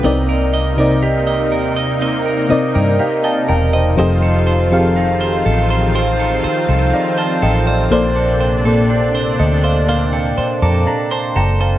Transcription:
<<
  \new Staff \with { instrumentName = "FM electric piano" } { \time 4/4 \key c \dorian \tempo 4 = 61 << { r2 r8 ees''16 g''16 <f'' g'' bes''>16 <f'' g'' a''>16 <ees'' g'' bes''>16 <c'' ees''>16~ | <c'' ees''>16 r2 r8. <d'' f''>16 <f'' a''>16 <ees'' g''>16 <d'' f''>16~ | <d'' f''>16 r4 r16 ees''16 f''16 f''16 g''16 r16 <a'' bes'' d'''>16 bes''16 <a'' c'''>16 <g'' bes''>16 <f'' a''>16 | } \\ { <c c' ees' bes' d''>8 r16 <c c' ees' bes' d''>4~ <c c' ees' bes' d''>16 r8 <c c' ees' bes' d''>4 r8 | <f c' g' a' ees''>8 r16 <f c' g' aes' a' f''>4~ <f c' g' aes' a' f''>16 r2 | <bes, bes a' c'' d''>8 r16 <bes, bes a' c'' d''>4~ <bes, bes a' c'' d''>16 r2 | } >> }
  \new Staff \with { instrumentName = "Clean electric guitar" } { \time 4/4 \key c \dorian <c' ees''>16 bes'16 ees''16 bes'16 g'16 ees''16 bes'16 ees''16 <c' ees''>16 bes'16 ees''16 bes'16 g'16 ees''16 bes'16 ees''16 | <f c''>16 a'16 c''16 a'16 ees'16 c''16 a'16 c''16 <f c''>16 a'16 c''16 a'16 ees'16 c''16 a'16 c''16 | <bes c''>16 a'16 c''16 a'16 d'16 c''16 a'16 c''16 <bes c''>16 a'16 c''16 a'16 d'16 c''16 a'16 c''16 | }
  \new Staff \with { instrumentName = "Analog synth pad" } { \time 4/4 \key c \dorian << { <c ees'>1 | <ees f'>1 | <c d'>1 | } \\ { bes1 | c'1~ | c'1 | } >> }
  \new Staff \with { instrumentName = "Fingered electric bass" } { \clef bass \time 4/4 \key c \dorian c,4. ees,4 r16 g,16 r8 e,,8 | f,,4. a,,4 r16 c,16 r8 a,,8 | bes,,4. d,4 r16 f,16 r8 fis,,8 | }
>>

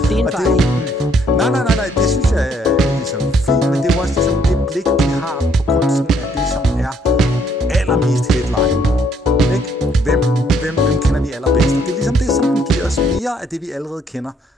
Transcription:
<<
  \new Staff \with { instrumentName = "FM electric piano" } { \time 4/4 \key b \dorian \tempo 4 = 109 <d' fis' a' cis''>8 r16 <d' fis' a' cis''>4 r8 <d' fis' a' cis''>4 r16 <d' fis' a' cis''>8 | r8. <e' gis' b' cis''>4 r8 <e' gis' b' e''>4 r16 <e' gis' b' cis''>8~ | <e' gis' b' cis''>8 r16 <e' gis' b' cis''>4 r8 <e' gis' b' e''>4 <cis'' e''>16 <e'' gis''>16 <cis'' e''>16~ | <cis'' e''>16 r8 <d' fis' a' cis''>4 r8 <d' fis' a' b'>4 r16 <d' fis' a' cis''>8~ |
<d' fis' a' cis''>8 r16 <d' fis' a' b'>4 r8 <d' fis' a' b'>4 r16 <d' fis' a' cis''>8 | r8. <cis' e' gis' b'>4 r8 <cis' e' gis' b'>4 r16 <cis' e' gis' b'>8 | }
  \new Staff \with { instrumentName = "Analog synth bass" } { \clef bass \time 4/4 \key b \dorian b,,8 r16 b,,16 b,8 r16 d,16 r16 b,,16 b,8 r8 gis,,8 | cis,8 r16 cis,16 cis8 r16 cis,16 r16 cis,16 cis8 r16 cis,16 fis,,16 gis,,16 | cis,8 r16 cis,16 cis8 r16 e,16 r16 cis,16 cis8 r8 fis,,8 | b,,8 r16 b,,16 b,8 r16 b,,16 r16 b,,16 b,8 r16 b,,16 e,,16 fis,,16 |
b,,8 r16 b,,16 b,8 r16 d,16 r16 b,,16 b,8 r8 gis,,8 | cis,8 r16 cis,16 cis8 r16 cis,16 r16 cis,16 cis8 r16 cis,16 fis,,16 e,,16 | }
  \new DrumStaff \with { instrumentName = "Drums" } \drummode { \time 4/4 <hh bd>8 hh16 hh16 <bd sn>8 hh16 hh16 <hh bd>8 hh16 hh16 <bd sn>8 hho16 hh16 | <hh bd>16 hh16 hh16 hh16 <bd sn>8 hh16 hh16 <hh bd>16 hh16 hh16 hh16 <bd sn>16 hh16 hho16 hh16 | <hh bd>8 hh16 hh16 <bd sn>16 hh16 hh16 hh16 <hh bd>8 hh16 hh16 <bd sn>8 hho16 hh16 | <hh bd>8 hh16 hh16 <bd sn>16 hh16 hh16 hh16 <hh bd>8 hh16 hh16 <bd sn>16 hh16 hho16 hh16 |
<hh bd>16 hh16 hh16 hh16 <bd sn>8 hh16 hh16 <hh bd>8 hh16 hh16 <bd sn>8 hho16 hh16 | <hh bd>8 hh16 hh16 <bd sn>8 hh16 hh16 <hh bd>8 hh16 hh16 <bd sn>16 hh16 hho16 hh16 | }
>>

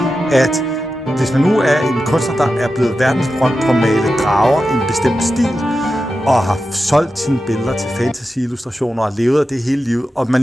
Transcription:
<<
  \new Staff \with { instrumentName = "Violin" } { \time 2/4 \key g \minor \tempo 4 = 119 ees'4. r8 | d''16 d''16 r16 d''16 r8 d''16 r16 | d''16 d''16 r16 d''16 r8 d''16 r16 | ees''16 ees''16 r16 ees''16 r8 g''16 r16 |
a''16 a''16 r16 a''16 r8 g''16 r16 | g''16 g''16 r16 g''16 r8 fis''16 r16 | g''16 g''16 r16 g''16 r8 g''16 r16 | bes'8. c''16 d''8. f''16 | }
  \new Staff \with { instrumentName = "Violin" } { \time 2/4 \key g \minor ees'4. r8 | a'16 a'16 r16 a'16 r8 a'16 r16 | bes'16 bes'16 r16 bes'16 r8 bes'16 r16 | a'16 a'16 r16 a'16 r8 ais'16 r16 |
c''16 c''16 r16 c''16 r8 bes'16 r16 | c''16 c''16 r16 c''16 r8 c''16 r16 | bes'16 bes'16 r16 bes'16 r8 bes'16 r16 | bes16 d'16 g'16 bes'16 g'16 d'16 bes16 d'16 | }
  \new Staff \with { instrumentName = "Viola" } { \time 2/4 \key g \minor ees'4. r8 | c'8. d'16 fis'8. a'16 | g'4. r8 | c'8. d'16 e'8. g'16 |
fis'8. g'16 a'8. bes'16 | bes8. c'16 \tuplet 3/2 { d'4 a8 } | g4 r4 | g'4 bes'4 | }
  \new Staff \with { instrumentName = "Cello" } { \clef bass \time 2/4 \key g \minor ees4. r8 | c16 c16 r16 c16 r8 c16 r16 | bes,16 bes,16 r16 bes,16 r8 bes,16 r16 | c16 c16 r16 c16 r8 cis16 r16 |
d16 d16 r16 d16 r8 g,16 r16 | ees,16 ees,16 r16 ees,16 r8 d,16 r16 | g,16 g,16 r16 g,16 r8 g,16 r16 | g,2 | }
>>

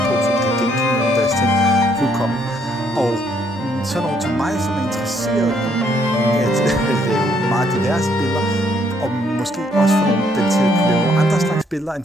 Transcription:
<<
  \new Staff \with { instrumentName = "Violin" } { \time 3/4 \key c \minor \tempo 4 = 93 d'''4 ees'''8 d'''8 bes''16 c'''16 d'''16 bes''16 | r2. | r2. | \key g \minor c'''4 bes''4 a''4 |
bes''2~ bes''8 r8 | a''8 g''2~ g''8 | }
  \new Staff \with { instrumentName = "Violin" } { \time 3/4 \key c \minor d''8 c''16 bes'16 c''8 d''8 g''4 | bes''2. | a''16 g''16 f''16 ees''4~ ees''16 d''8 f''8 | \key g \minor c''8 d''8 c''8 bes'8 a'8 bes'16 a'16 |
bes'2~ bes'8 r8 | d''16 ees''16 d''16 c''16 bes'16 c''16 d''16 bes'16 c''4 | }
  \new Staff \with { instrumentName = "Viola" } { \time 3/4 \key c \minor c'4 c'4 bes4 | d'8 bes16 c'16 d'16 ees'16 f'16 ees'16 d'8 c'8 | d'8 ees'8 d'8 c'8 bes8 c'16 bes16 | \key g \minor a4 g16 a16 bes16 g16 fis4 |
g4 a8 bes16 c'16 d'16 ees'16 d'16 c'16 | d'4 d'4 g4 | }
  \new Staff \with { instrumentName = "Cello" } { \clef bass \time 3/4 \key c \minor a,8 bes,8 c8 a,8 g,4 | bes,8 c8 bes,8 a,8 g,8 a,16 g,16 | a,8 f,8 g,8 a,8 bes,8 a,8 | \key g \minor c8 bes,8 d8 c8 d8 c8 |
g,2~ g,8 r8 | g8 a8 g8 f8 ees8 f16 ees16 | }
>>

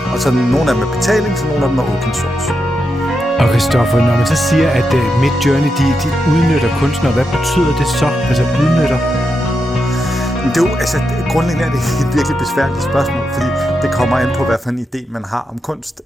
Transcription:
<<
  \new Staff \with { instrumentName = "String machine" } { \time 4/4 \key fis \major \tempo 4 = 99 << { <ais' dis''>1 | <fis'' ais''>1~ | <fis'' ais''>1~ | <fis'' ais''>1~ |
<fis'' ais''>1 | ais''1 | } \\ { <fis' ais''>1 | <cis' eis''>1~ | <cis' eis''>1 | <b, dis''>1~ |
<b, dis''>1 | <cis' eis''>1 | } >> }
  \new Staff \with { instrumentName = "Pedal steel guitar" } { \time 4/4 \key fis \major fis'2. r4 | ais'4 cis''4 dis''4 cis''4 | b'2 ais'4 r4 | ais'4 cis''4 dis''2~ |
dis''2. r4 | ais'4 cis''4 dis''4 cis''4 | }
  \new Staff \with { instrumentName = "Clean electric guitar" } { \time 4/4 \key fis \major <fis ais dis'>8 ais8 fis8 ais8 dis'8 fis8 gis16 ais16 dis'8 | <eis cis'>8 eis8 ais8 cis'8 ais8 cis'4 eis8 | <eis cis'>8 eis4 cis'8 ais8 b16 cis'16 ais8 eis8 | <fis dis'>8 fis8 ais8 dis'8 ais8 dis'8 ais8 fis8 |
<fis dis'>8 fis8 ais8 dis'8 ais8 dis'8 ais8 fis8 | eis8 ais8 eis8 cis'4 eis8 cis'8 eis8 | }
  \new Staff \with { instrumentName = "Picked electric bass" } { \clef bass \time 4/4 \key fis \major b,,8 r16 b,,16 b,,8 ais,,8 b,,8 b,,8 b,,8 eis,,8 | fis,,8 fis,,8. r16 fis,,8 fis,,8 fis,,8 fis,,8 fis,,8 | fis,,8 fis,,8. r16 fis,,8 fis,,8 fis,,8 fis,,8 fis,,8 | b,,8 b,,8. r16 b,,8 b,,8 b,,8 b,,8 b,,8 |
b,,8 b,,8. r16 b,,8 b,,8 b,,8 b,,8 b,,8 | fis,,8 r16 fis,,16 fis,,8 eis,,8 fis,,8 fis,,8 fis,,8 eis,,8 | }
>>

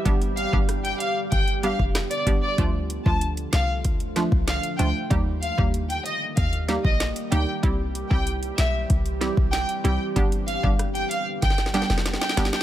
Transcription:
<<
  \new Staff \with { instrumentName = "Violin section" } { \time 4/4 \key g \mixolydian \tempo 4 = 95 r8 f''16 r8 g''16 f''16 r16 g''16 r16 f''16 r8 d''16 r16 d''16 | r8. a''16 r8 f''16 r4 r16 f''16 r16 g''16 r16 | r8 f''16 r8 g''16 ees''16 r16 f''16 r8 ees''16 r8 g''16 r16 | r8. g''16 r8 e''16 r4 r16 g''16 r16 g''16 r16 |
r8 f''16 r8 g''16 f''16 r16 g''16 r16 g''16 r8 g''16 r16 g''16 | }
  \new Staff \with { instrumentName = "Synth pluck" } { \time 4/4 \key g \mixolydian <g b d' g'>16 r8 <g b d' g'>16 r4. <g b d' g'>16 r8. <g b d' g'>16 r16 | <f a d' f'>16 r8 <f a d' f'>16 r4. <f a d' f'>16 r8. <f a d' f'>16 r16 | <g bes ees' g'>16 r8 <g bes ees' g'>16 r4. <g bes ees' g'>16 r8. <g bes ees' g'>16 r16 | <g c' e' g'>16 r8 <g c' e' g'>16 r4. <g c' e' g'>16 r8. <g c' e' g'>16 r16 |
<g b d' g'>16 r8 <g b d' g'>16 r4. <g b d' g'>16 r8. <g b d' g'>16 r16 | }
  \new Staff \with { instrumentName = "Ambient pad" } { \clef bass \time 4/4 \key g \mixolydian << { <g g'>1 | <f f'>1 | <g g'>1~ | <g g'>1~ |
<g g'>1 | } \\ { <d b>1 | <d a>1 | <ees bes>1 | <e c'>1 |
<d b>1 | } >> }
  \new Staff \with { instrumentName = "808-style bass" } { \clef bass \time 4/4 \key g \mixolydian g,,8. g,,8. r8 g,,8. f,,8 r16 g,,16 r16 | d,8. d,8. c,8 d,8. c,8 r16 d,16 r16 | ees,8. ees,8. r8 ees,8. bes,,8 r16 d,16 r16 | c,8. c,8. b,,8 c,8. b,,8 r16 c,16 r16 |
g,,8. g,,8. r8 g,,8. f,,8 r16 g,,16 r16 | }
  \new DrumStaff \with { instrumentName = "Drums" } \drummode { \time 4/4 <hh bd>16 hh16 hh16 bd16 <hh ss>16 hh16 hh8 <hh bd>16 hh16 hh16 bd16 <hh ss sn>16 hh16 <hh bd>8 | <hh bd>8 hh16 bd16 hh16 hh16 <hh sn>8 <hh bd>16 hh16 <hh sn>16 bd16 <hh sn>16 hh16 hh8 | <hh bd>8 hh16 bd16 hh16 hh16 hh8 <hh bd>16 hh16 <hh sn>16 bd16 <hh sn>16 hh16 hh8 | <hh bd>8 hh16 bd16 hh16 hh16 <hh sn>8 <hh bd>16 hh16 <hh sn>16 bd16 <hh sn>16 hh16 hh8 |
<hh bd>16 hh16 hh16 bd16 <hh ss>16 hh16 hh8 <hh bd sn>32 sn32 <hh sn>32 sn32 <hh sn>32 sn32 sn32 sn32 <hh sn>32 sn32 <hh sn>32 sn32 <hh sn>32 sn32 sn16 | }
>>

